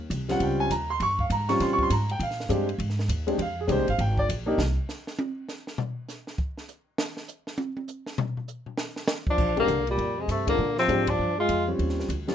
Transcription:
0.10 upright bass C2, hi-hat pedal, ride
0.28 grand piano G3 C4 C#4 F4 F#5, snare, ride
0.40 upright bass C#2, grand piano G5, ride
0.60 grand piano G#5
0.70 upright bass D#2, grand piano A#5, hi-hat pedal, ride
0.90 grand piano C6
1.00 upright bass G2, grand piano C#6, ride
1.19 grand piano F5, kick
1.30 upright bass G#2, grand piano A#5, hi-hat pedal, ride
1.49 grand piano G3 C4 C#4 F4 C#6, snare, ride
1.60 upright bass A#2, grand piano C6, snare, ride
1.73 grand piano C#6
1.79 kick
1.83 grand piano C6
1.90 upright bass G#2, grand piano A#5, hi-hat pedal, ride
2.09 grand piano G5, ride
2.19 upright bass A#2, grand piano F5, ride
2.31 snare
2.40 snare
2.49 upright bass G2, grand piano G#3 C4 D4 G4, hi-hat pedal, ride
2.69 ride
2.78 upright bass G#2, ride
2.90 snare
2.99 snare
3.08 upright bass D#2, hi-hat pedal, ride
3.27 grand piano G#3 C4 D4 G4, ride
3.38 upright bass F2, grand piano F5, ride
3.61 grand piano G#4
3.67 upright bass C2, grand piano G#3 C4 D4 G4, hi-hat pedal, ride
3.72 grand piano C5
3.79 upright bass A#1
3.88 upright bass G#1, grand piano F5, ride
3.98 upright bass G#1, grand piano G5, ride
4.17 grand piano D5, kick
4.29 upright bass A#1, hi-hat pedal, ride
4.46 grand piano A#3 D4 D#4 G4
4.58 upright bass C2, snare
4.89 snare, hi-hat pedal
5.07 snare
5.19 high tom
5.49 snare, hi-hat pedal
5.67 snare
5.78 floor tom
6.08 snare, hi-hat pedal
6.27 snare
6.38 kick
6.58 snare
6.68 hi-hat pedal
6.98 snare
7.17 snare
7.28 hi-hat pedal
7.47 snare
7.58 high tom
7.77 high tom
7.88 hi-hat pedal
8.06 snare
8.18 floor tom
8.37 floor tom
8.48 hi-hat pedal
8.66 floor tom
8.78 snare
8.96 snare
9.08 snare, hi-hat pedal
9.27 trombone F3, tenor saxophone D4, kick
9.38 upright bass A#1, kick, crash
9.56 trombone D3, grand piano G#3 C4 D4 G4, tenor saxophone A#3, ride
9.68 upright bass C2, hi-hat pedal, ride
9.87 trombone A#2, tenor saxophone G3, ride
9.98 upright bass F2, ride
10.18 trombone C3, tenor saxophone G#3
10.28 upright bass G2, trombone C3, tenor saxophone A3, hi-hat pedal, ride
10.47 trombone D3, grand piano G#3 C4 D4 F4, tenor saxophone A#3, kick, ride
10.58 upright bass A#2
10.78 trombone F3, tenor saxophone C4, snare
10.88 upright bass G#2, grand piano G#3 C4 D4 G4, hi-hat pedal, ride
11.07 trombone F3, tenor saxophone D4, kick, ride
11.19 upright bass G2
11.38 trombone G#3, tenor saxophone F4
11.49 upright bass F2, hi-hat pedal, ride
11.67 grand piano G3 C4 C#4 F4
11.79 upright bass D#2, ride
11.89 snare
12.00 snare
12.09 upright bass D2, hi-hat pedal, ride
12.27 grand piano G3 C4 C#4 F4, snare, ride

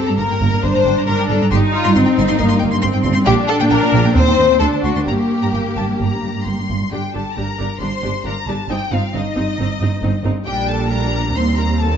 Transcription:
Already playing: viola section C4, violin section A4
0.06 cello section G2, violin section A#5
0.18 double bass section G1, cello section G2, viola section A#3, violin section A#4 A#5
0.31 cello section G2, violin section G5
0.41 double bass section G1, cello section G2, violin section A#5
0.51 cello section G2, violin section A#5
0.63 double bass section G1, cello section G2, viola section D4, violin section C5 A#5
0.75 cello section G2, violin section A#5
0.86 double bass section G1, cello section G2, violin section G5
0.97 cello section G2, violin section A#5
1.07 double bass section G1, cello section G2, viola section D4, violin section A#4 A#5
1.18 cello section G2, violin section G5
1.29 double bass section G1, cello section G2, violin section A4 A#5
1.41 cello section G2, violin section A#5
1.51 double bass section G1, cello section G2, viola section D#4, violin section G4 C6
1.74 violin section F4
1.84 cello section G2, violin section C6
1.96 double bass section G1, cello section G2, viola section C4, violin section D#4 C6
2.05 cello section G2, violin section G5
2.18 double bass section G1, cello section G2, violin section C6
2.28 cello section G2, violin section C6
2.38 double bass section G1, cello section G2, viola section A#3, violin section C6
2.48 cello section G2, violin section C6
2.59 double bass section G1, cello section G2, violin section G5
2.71 cello section G2, violin section C6
2.82 double bass section G1, cello section G2, viola section C4, violin section C6
2.93 cello section G2, violin section G5
3.04 double bass section G1, cello section G2, violin section C6
3.14 cello section G2, violin section C6
3.25 double bass section A#1, cello section A#2, viola section D4, violin section G4 G5
3.48 violin section A4
3.59 cello section A#2, violin section G5
3.69 double bass section A#1, cello section A#2, violin section A#4 G5
3.82 cello section A#2, violin section D5
3.93 double bass section A#1, cello section A#2, violin section G5
4.05 cello section A#2, violin section G5
4.14 double bass section D#2, cello section D#2, viola section C4, violin section C5 G5
4.27 cello section D#2, violin section G5
4.38 double bass section D#2, cello section D#2, violin section D#5
4.50 cello section D#2, violin section G5
4.60 cello section D2, double bass section D2, viola section D4, violin section A4 C6
4.72 cello section D2, violin section A5
4.82 cello section D2, double bass section D2, violin section F#4 C6
4.96 cello section D2, violin section C6
5.05 double bass section G1, cello section G2, viola section A#3, violin section G4 A#5
5.42 cello section G2, violin section A#5
5.54 double bass section G1, cello section G2, violin section G5
5.67 cello section G2
5.76 double bass section G1, cello section G2, violin section A5
5.90 cello section G2
6.00 double bass section G1, cello section G2, violin section A#5
6.12 cello section G2
6.23 double bass section G1, cello section G2
6.36 cello section G2
6.46 double bass section G1, cello section G2, violin section C6
6.58 cello section G2
6.70 double bass section G1, cello section G2
6.82 cello section G2
6.92 double bass section G1, cello section G2, viola section D4 G4, violin section G4 G5
7.14 double bass section G1, cello section G2, viola section D4 G4, violin section A4 A5
7.36 double bass section G1, cello section G2, viola section D4 G4, violin section A#4 A#5
7.59 double bass section G1, cello section G2, viola section D4 G4
7.80 double bass section G1, cello section G2, viola section D4 G4, violin section C5 C6
8.03 double bass section G1, cello section G2, viola section D4 G4
8.25 double bass section G1, cello section G2, viola section D4 G4, violin section A#4 A#5
8.47 double bass section G1, cello section G2, viola section D4 G4, violin section A4 A5
8.69 double bass section G1, cello section G2, viola section C4 D#4, violin section G4 G5
8.92 double bass section G1, cello section G2, viola section C4 D#4, violin section F4 F5
9.14 double bass section G1, cello section G2, viola section C4 D#4, violin section D#4 D#5
9.36 double bass section G1, cello section G2, viola section C4 D#4
9.59 double bass section G1, cello section G2, viola section C4 D#4
9.80 double bass section G1, cello section G2, viola section C4 D#4
10.02 double bass section G1, cello section G2, viola section C4 D#4
10.24 double bass section G1, cello section G2, viola section C4 D#4
10.46 double bass section A#1, cello section A#2, viola section G3 D4, violin section G4 G5
10.68 violin section A4 A5
10.90 viola section G3 D4, violin section A#4 A#5
11.34 double bass section D#2, cello section D#2, viola section G3 C4, violin section C5 C6
11.57 violin section A#4 A#5
11.79 violin section A4 A5

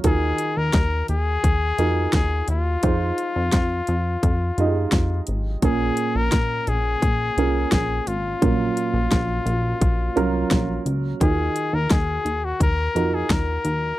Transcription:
0.04 analog synth bass D#2, upright piano D#3 D#4 F4 F#4 A#4, trumpet G#4, kick, closed hi-hat
0.38 closed hi-hat
0.57 analog synth bass D#2, trumpet A#4
0.73 analog synth bass D#2, kick, snare, closed hi-hat
1.08 analog synth bass D#2, trumpet G#4, closed hi-hat
1.44 analog synth bass D#2, kick, closed hi-hat
1.78 analog synth bass F2, upright piano D#4 F4 F#4 A#4, closed hi-hat
2.13 analog synth bass D#2, trumpet G#4, kick, snare, closed hi-hat
2.48 analog synth bass D#2, trumpet F4, closed hi-hat
2.83 analog synth bass F2, upright piano D#4 F4 G#4 C5, kick, closed hi-hat
3.18 closed hi-hat
3.36 analog synth bass F2
3.52 analog synth bass F2, kick, snare, closed hi-hat
3.87 analog synth bass F2, closed hi-hat
4.23 analog synth bass F2, kick, closed hi-hat
4.58 analog synth bass F#2, upright piano D#4 F4 G4 D#5, closed hi-hat
4.66 upright piano G#4
4.92 analog synth bass F2, kick, snare, closed hi-hat
5.27 analog synth bass G#1, closed hi-hat
5.62 analog synth bass A#1, upright piano A#2 C#4 F4 G#4 A#4, trumpet G#4, kick, closed hi-hat
5.97 closed hi-hat
6.15 analog synth bass A#1, trumpet A#4
6.32 analog synth bass A#1, kick, snare, closed hi-hat
6.67 analog synth bass A#1, trumpet G#4, closed hi-hat
7.02 analog synth bass A#1, kick, closed hi-hat
7.37 analog synth bass C2, upright piano C#4 F4 G#4 A#4, closed hi-hat
7.72 analog synth bass A#1, trumpet G#4, kick, snare, closed hi-hat
8.07 analog synth bass G#1, trumpet F4, closed hi-hat
8.42 analog synth bass A#1, upright piano A#2 F#3 C#4 F4 A#4, kick, closed hi-hat
8.77 closed hi-hat
8.94 analog synth bass A#1
9.11 analog synth bass A#1, kick, snare, closed hi-hat
9.46 analog synth bass A#1, closed hi-hat
9.81 analog synth bass A#1, kick, closed hi-hat
10.16 analog synth bass C2, upright piano F#3 C#4 F4 A#4, closed hi-hat
10.51 analog synth bass A#1, kick, snare, closed hi-hat
10.86 analog synth bass C#2, closed hi-hat
11.21 analog synth bass D#2, upright piano D#3 D#4 F4 F#4 A#4, trumpet G#4, kick, closed hi-hat
11.56 closed hi-hat
11.73 analog synth bass D#2, trumpet A#4
11.90 analog synth bass D#2, trumpet G#4, kick, snare, closed hi-hat
12.25 analog synth bass D#2, closed hi-hat
12.45 trumpet F#4
12.60 analog synth bass D#2, trumpet A#4, kick, closed hi-hat
12.95 analog synth bass F2, upright piano D#4 F4 F#4 A#4, closed hi-hat
13.14 trumpet G#4
13.30 analog synth bass D#2, trumpet A#4, kick, snare, closed hi-hat
13.65 analog synth bass D#2, closed hi-hat

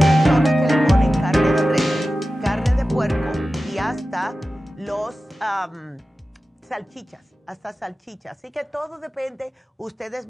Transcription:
Already playing: fm electric piano D#3 A#3 C4 G4 D5
0.01 clean electric guitar G5, snare, closed hi-hat
0.24 slap bass A#1, fm electric piano D#3 A#3 C4 C5, clean electric guitar D4 D#4 C5 F5, closed hi-hat
0.46 clean electric guitar D#5, closed hi-hat
0.69 clean electric guitar D4 D#4 A#4, closed hi-hat
0.88 slap bass A#1, fm electric piano D#3 G#3 A#3 C4 G5, kick, closed hi-hat
1.14 closed hi-hat
1.33 slap bass A#1, clean electric guitar D#4 G4 G#4 C5, closed hi-hat
1.58 closed hi-hat
1.78 snare, closed hi-hat
2.02 closed hi-hat
2.22 closed hi-hat
2.46 slap bass A#1, closed hi-hat
2.66 kick, closed hi-hat
2.89 fm electric piano D#3 G#3 A#3 C4 G4, closed hi-hat
3.10 clean electric guitar D#4 G4 G#4 C5, kick, closed hi-hat
3.33 slap bass D#2, fm electric piano D#3 G#3 A#3 C4, closed hi-hat
3.54 snare, closed hi-hat
3.77 slap bass G#1, fm electric piano D#3 G#3 A#3 C4 G5, clean electric guitar D#4 G4 G#4 D#5, closed hi-hat
3.98 closed hi-hat
4.22 clean electric guitar D#4 G4 G#4 C5, closed hi-hat
4.41 slap bass A#1, fm electric piano D#3 G#3 A#3 C4 G5, kick, closed hi-hat
4.67 closed hi-hat
4.86 slap bass A#1, clean electric guitar D#4 G4 G#4 C5, snare, closed hi-hat
5.11 closed hi-hat
5.31 snare, closed hi-hat
5.55 closed hi-hat
5.75 closed hi-hat
5.99 slap bass A#1, closed hi-hat
6.19 kick, closed hi-hat
6.43 closed hi-hat
6.62 clean electric guitar D#4 G4 G#4 C5, closed hi-hat
6.86 fm electric piano D#3 G#3 A#3 C4 G5, closed hi-hat
7.07 snare, closed hi-hat
7.30 fm electric piano D#3 G#3 A#3 C4 A#4, clean electric guitar D#4 G4 G#4 C5, closed hi-hat
7.51 closed hi-hat
7.75 slap bass G#1, clean electric guitar D#4 G4 G#4 C5, closed hi-hat

